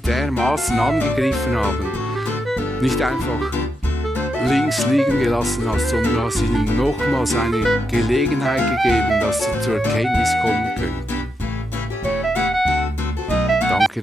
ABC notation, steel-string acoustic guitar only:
X:1
M:4/4
L:1/8
Q:"Swing" 1/4=190
K:Dmix
V:1 name="Steel-string acoustic guitar"
[D,A,CFA] z [D,A,CFA] [CFA] [D,A,CFA] z [D,A,CFA] z | [D,A,CFA] z [D,A,CFA] [CFA] [D,A,CFA] z [D,A,CFA] z | [D,=F,B,DG] z [D,F,B,DG] [B,DG] [D,F,B,DG] z [D,F,B,DG] z | [D,A,CFA] z [D,A,CFA] [CFA] [D,A,CFA] z [D,A,CFA] z |
[D,=F,B,DG] z [D,F,B,DG] [B,DG] [D,F,B,DG] z [D,F,B,DG] z | [D,=F,B,DG] z [D,F,B,DG] [B,DG] [D,F,B,DG] z [D,F,B,DG] z | [D,^G,B,^E^G] z [D,G,B,EG] [B,EG] [D,G,B,EG] z [D,G,B,EG] z | [D,A,CFA] z [D,A,CFA] [CFA] [D,A,CFA] z [D,A,CFA] z |
[E,B,DG] z [E,B,DG] [B,DG] [E,B,DG] z [E,B,DG] z | [^C,E,A,^CG] z [C,E,A,CG] [A,CG] [C,E,A,CG] z [C,E,A,CG] z | [D,A,CFA] z [D,A,CFA] [CFA] [B,,F,A,^DF] z [B,,F,A,DF] z |]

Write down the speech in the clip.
dermaßen angegriffen haben, nicht einfach links liegen gelassen hast, sondern du hast ihnen nochmals eine Gelegenheit gegeben, dass sie zur Erkenntnis kommen könnten. Danke,